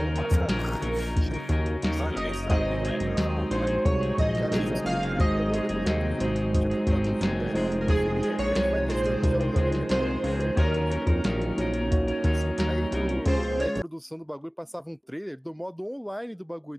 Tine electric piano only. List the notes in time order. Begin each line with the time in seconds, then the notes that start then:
2.49 G#3 D#4 F#4 C5
3.50 G#3 D#4 F#4 C5
3.84 G#3 D#4 F#4 G#4
5.18 G#3 D#4 F#4 C5
6.19 G#3 D#4 F#4 C5
6.52 G#3 D#4 F#4 C5
7.53 G#3 D#4 F4 C5
8.88 G#3 D#4 F4 G#4
9.21 G#3 D#4 F4 A#4
9.30 C5
10.56 A#3 D#4 F#4 C#5
11.57 A#3 D#4 F#4 C#5
11.91 A#3 D#4 F#4 C#5
13.25 G#3 C#4 F4 G#4